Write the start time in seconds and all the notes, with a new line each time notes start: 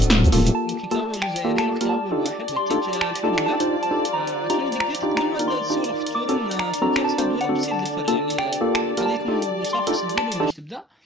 Already playing: D1 C4 D4 F#4 A4
0.02 closed hi-hat, shaker
0.10 snare, shaker
0.24 D2, closed hi-hat, shaker
0.32 D1 A#3 F4 G4 A4, open hi-hat
0.46 closed hi-hat, shaker
0.55 G4 D5 A5
0.69 closed hi-hat
0.83 D5
0.91 A#3 F4 G4 A4 A5, closed hi-hat
1.14 closed hi-hat
1.22 G5, finger snap
1.26 A5
1.36 closed hi-hat
1.44 A#3 F4 G4 A4
1.58 A5, finger snap, closed hi-hat
1.81 A#3 F4 G4 A#4, closed hi-hat
1.89 A5
2.12 D4 D#4 F4 G4 A4
2.26 closed hi-hat
2.35 C5
2.48 closed hi-hat
2.56 C6
2.71 D4 D#4 F4 G4 A4, closed hi-hat
2.93 closed hi-hat
3.01 G5 A5, finger snap
3.15 closed hi-hat
3.24 D4 D#4 F4 G4 A4 A5
3.38 finger snap, closed hi-hat
3.46 A5
3.60 D4 D#4 F4 G4 C5, closed hi-hat
3.83 A5, closed hi-hat
3.91 D4 D#4 F4 G4 A4
4.05 closed hi-hat
4.13 D#4 A#5
4.26 A#4, closed hi-hat
4.50 D4 D#4 F4 G4 A#5, closed hi-hat
4.72 closed hi-hat
4.80 A#5, finger snap
4.95 closed hi-hat
5.03 D4 D#4 F4 G4
5.17 A#5, finger snap, closed hi-hat
5.39 D4 D#4 F4 A#4, closed hi-hat
5.48 C6
5.70 D4 D#4 F4 G4
5.84 closed hi-hat
5.92 D4
6.06 closed hi-hat
6.15 D6
6.29 C4 D4 F#4 A4, closed hi-hat
6.51 closed hi-hat
6.58 A4 A#5, finger snap
6.74 D5, closed hi-hat
6.82 C4 D4 F#4 A4 A#5
6.96 finger snap, closed hi-hat
7.04 A5
7.18 C4 D4 F#4 C5, closed hi-hat
7.41 F#5, closed hi-hat
7.49 C4 D4 F#4 A4
7.63 closed hi-hat
7.71 G4 D5 A5
7.86 A5, closed hi-hat
8.08 A#3 F4 G4 A4 A5, closed hi-hat
8.30 closed hi-hat
8.38 G5, finger snap
8.53 closed hi-hat
8.61 A#3 F4 G4 A4
8.75 A5, finger snap, closed hi-hat
8.97 A#3 F4 G4 A#4, closed hi-hat
9.06 A5
9.28 D4 D#4 F4 G4 A4
9.42 closed hi-hat
9.65 closed hi-hat
9.73 C5 C6
9.87 D4 D#4 F4 G4 A4 G5, closed hi-hat
10.09 closed hi-hat
10.18 A5, finger snap
10.32 closed hi-hat
10.40 D4 D#4 F4 G4 A4 A5